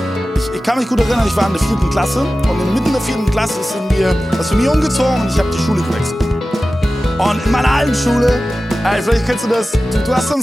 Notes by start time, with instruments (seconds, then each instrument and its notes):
Already playing: fingered electric bass F#2, clean electric guitar B2 E3 A3 E4 C#5, overdriven electric guitar F#3 B3 D#4 A4, glockenspiel E6
0.15 clean electric guitar C#4 A4, ride
0.35 kick, crash
0.98 fingered electric bass C#2, overdriven electric guitar G#3 C#4 E4 G#4, clean electric guitar G#4, kick, crash
1.19 fingered electric bass E2, clean electric guitar B4, glockenspiel D#6, kick, snare, ride
1.40 overdriven electric guitar G#3 C#4 E4 G#4, glockenspiel C#6, snare, ride
1.61 fingered electric bass C#2, clean electric guitar G#4, glockenspiel B5, kick, snare, ride
1.82 fingered electric bass C#2, glockenspiel C#6, kick, ride
2.02 overdriven electric guitar G#3 C#4 E4 G#4, clean electric guitar B4, ride
2.23 clean electric guitar D#5, ride
2.43 fingered electric bass A1, overdriven electric guitar A3 C#4 E4 A4, clean electric guitar G#4, glockenspiel A5, kick, ride
2.65 clean electric guitar B4, ride
2.85 overdriven electric guitar A3 C#4 E4 A4, snare, ride
3.07 clean electric guitar G#4, snare, ride
3.27 fingered electric bass A1, kick, ride
3.49 overdriven electric guitar A3 C#4 E4 A4, clean electric guitar B4, snare, ride
3.69 clean electric guitar D#5, snare, ride
3.90 fingered electric bass B1, overdriven electric guitar F#3 B3 D#4 A4, clean electric guitar A4, kick, ride
4.09 fingered electric bass E2, clean electric guitar C#5, glockenspiel F#6, kick, ride
4.30 overdriven electric guitar F#3 B3 D#4, glockenspiel E6, snare, ride
4.34 overdriven electric guitar A4
4.50 fingered electric bass B1, clean electric guitar A4, glockenspiel D#6, kick, snare, ride
4.72 fingered electric bass B1, glockenspiel E6, kick, snare, ride
4.95 overdriven electric guitar F#3 B3 D#4 A4, clean electric guitar C#5, ride
5.16 clean electric guitar E5, snare, ride
5.33 fingered electric bass E2, clean electric guitar G#4, glockenspiel C#6, kick, ride
5.38 overdriven electric guitar E3 G#3 B3 E4
5.58 clean electric guitar B4, high tom
5.68 high tom
5.79 overdriven electric guitar E3 G#3 B3 E4
5.90 snare
5.99 clean electric guitar G#4, mid tom
6.20 fingered electric bass E2, kick, snare
6.31 kick
6.41 overdriven electric guitar E3 G#3 B3 E4, clean electric guitar B4
6.53 snare
6.62 clean electric guitar D#5, floor tom
6.73 floor tom
6.83 fingered electric bass C#2, overdriven electric guitar C#3 G#3 C#4 E4, clean electric guitar G#4, glockenspiel F#6, kick, crash
7.04 fingered electric bass E2, clean electric guitar B4, glockenspiel E6, kick, snare, ride
7.25 overdriven electric guitar C#3 G#3 C#4 E4, snare, ride
7.45 fingered electric bass C#2, clean electric guitar G#4, glockenspiel G#6, kick, ride
7.66 fingered electric bass C#2, glockenspiel F#6, kick, snare, ride
7.87 overdriven electric guitar C#3 G#3 C#4 E4, clean electric guitar B4, glockenspiel F#6, ride
8.08 clean electric guitar D#5, glockenspiel G#6, ride
8.28 fingered electric bass A1, overdriven electric guitar E3 A3 C#4 E4, clean electric guitar G#4, glockenspiel A6, kick, ride
8.50 clean electric guitar B4, snare, ride
8.70 overdriven electric guitar E3 A3 C#4 E4, snare, ride
8.91 clean electric guitar G#4, snare, ride
9.11 fingered electric bass A1, kick, ride
9.32 overdriven electric guitar E3 A3 C#4 E4, clean electric guitar B4, ride
9.54 clean electric guitar D#5, ride
9.74 fingered electric bass B1, overdriven electric guitar F#3 B3 D#4 A4, clean electric guitar A4, kick, ride
9.95 fingered electric bass E2, clean electric guitar C#5, glockenspiel F#6, kick, ride
10.16 overdriven electric guitar F#3 B3 D#4 A4, glockenspiel E6, snare, ride
10.27 glockenspiel C#6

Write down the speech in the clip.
ich, ich, kann mich gut erinnern, ich war in der vierten Klasse und inmitten der vierten Klasse sind wir als Familie umgezogen und ich habe die Schule gewechselt. Und in meiner alten Schule, äh, vielleicht kennst du das, du, du hast einen